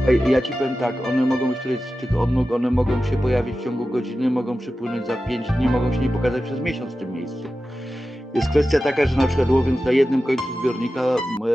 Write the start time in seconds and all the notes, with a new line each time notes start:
Already playing: C2 C3 C4 F4 A#4 D5
0.20 E5
0.25 D5
0.36 muted fingered electric bass stroke
0.52 F5
1.04 D5
1.30 D5
2.10 A#1
2.72 F#1
2.86 G1 G3 D4 F4 A4
2.91 A#4
3.51 muted fingered electric bass stroke
4.86 C5 F5
5.09 E5 A5
5.26 muted fingered electric bass stroke
5.49 A1 D5 G5
5.63 A#1 A#2 A#3 D4 A4
5.68 C5
6.67 muted fingered electric bass stroke
8.35 G5
8.41 D2 F5
8.81 G5
9.04 E1
9.18 F1 F3 C4 E4 G4 A5
9.23 A4
9.83 muted fingered electric bass stroke
10.38 C6
11.17 B5